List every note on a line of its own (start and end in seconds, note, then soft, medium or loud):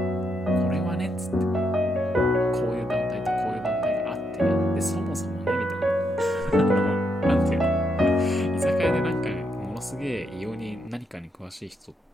0.00 0.45 F#2 soft
0.00 0.45 F#3 soft
0.00 0.45 B3 soft
0.00 0.45 F#4 soft
0.00 0.47 E5 medium
0.46 1.31 F#2 soft
0.46 1.31 F#3 soft
0.46 1.31 B3 soft
0.46 1.31 F#4 soft
0.46 1.33 D#5 soft
1.33 2.13 F#2 soft
1.33 2.13 F#3 soft
1.33 2.13 A#3 soft
1.33 2.13 F#4 soft
1.55 1.76 E5 medium
1.74 1.95 D#5 medium
1.96 2.16 C#5 soft
2.15 4.36 B1 soft
2.15 4.36 F#3 soft
2.15 4.36 B3 soft
2.15 4.36 F#4 soft
2.15 2.35 B4 medium
2.35 2.91 C#5 medium
2.90 3.28 D#5 medium
3.26 3.65 F#5 medium
3.65 3.84 E5 medium
3.83 4.39 D#5 medium
4.40 6.49 F#2 soft
4.40 6.49 E3 soft
4.40 6.49 A#3 soft
4.40 6.49 F#4 soft
4.40 5.47 C#5 medium
5.47 5.82 B4 medium
5.82 6.17 C#5 medium
6.18 6.53 A#4 medium
6.53 7.22 G2 soft
6.53 7.22 G3 soft
6.53 7.22 B3 soft
6.53 7.22 D4 soft
6.53 6.70 A4 medium
6.70 7.24 B4 medium
7.23 7.98 E2 soft
7.23 7.97 G3 soft
7.23 7.98 B3 soft
7.23 7.98 C#4 soft
7.23 7.60 C#5 medium
7.60 8.00 E5 medium
7.99 8.81 F#2 soft
7.99 8.81 F#3 soft
7.99 8.81 A#3 soft
7.99 8.81 C#4 soft
7.99 8.61 D#5 medium
8.62 8.83 C#5 medium
8.83 10.88 B1 soft
8.83 10.88 F#3 soft
8.83 10.88 B3 soft
8.83 10.88 D#4 soft
8.83 10.88 B4 medium